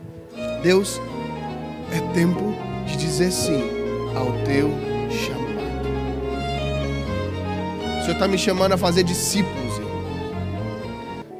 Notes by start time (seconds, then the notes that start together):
0.32 A#3 C#4 F4
0.36 A#1 A#2 C#4 D#5 D#6
0.61 C#5 C#6
0.86 C5 C6
1.07 C4 D#4 F#4
1.11 D#2 C4 A#4 A#5
1.35 G#4 G#5
1.49 F#4 F#5
1.61 G#4 G#5
1.82 C4 D#4 F4 A4 A5
1.86 F1 F2 D#4
2.11 A#4 A#5
2.22 C5 C6
2.35 A#4 A#5
2.48 A4 A5
2.60 C2 D#4 F4 F5
2.86 D#4 D#5
2.98 F#4 F#5
3.10 F4 F5
3.23 D#4 D#5
3.31 A#3 C#4 F4 D#5 D#6
3.36 A#1 A#2 C#4 D#6
3.61 C#5 C#6
3.85 C5 C6
4.06 C4 D#4 F4
4.10 A1 A2 D#4 A#4 A#5
4.34 A4 A5
4.46 F4 F5
4.59 F#4 F#5
4.80 A#3 C#4 F4 G#4 G#5
4.84 A#1 A#2 C#4 G#5
5.09 A#4 A#5
5.22 C5 C6
5.33 A#4 A#5
5.46 G#4 G#5
5.58 C2 C3 F#4 F#5
5.82 F4 F5
5.95 G#4 G#5
6.07 F#4 F#5
6.20 F4 F5
6.29 A#3 C#4 F4
6.33 C#2 C#3 F5 F6
6.57 D#5 D#6
6.82 C#5 C#6
7.03 A#3 D#4 F#4
7.07 F#1 F#2 D#4 C5 C6
7.32 A#4 A#5
7.45 G#4 G#5
7.57 A#4 A#5
7.77 A#3 D#4 F#4
7.81 D#2 D#4 F#5 F#6
8.06 F5 F6
8.31 D#5 D#6
8.52 C4 F4
8.56 F1 F2 C4 C#5 C#6
8.81 C5 C6
8.94 A#4 A#5
9.06 A4 A5
9.27 A#3 D#4 A#5
9.31 F#1 F#2 D#4 A#4
9.56 G#1 G#2 C#5 C#6
9.69 C5 C6
9.81 F#1 F#2 A#4 A#5
10.03 F2 C4 D#4 F4 A4 A5
10.07 F1 F2
10.32 F#1 F#2 F4 F5
10.57 A1 A2 C5 C6
10.79 A#1 A#2 A#3 C#4 F4 A#4 A#5
10.84 A#2 A#5
11.08 F#1 F#2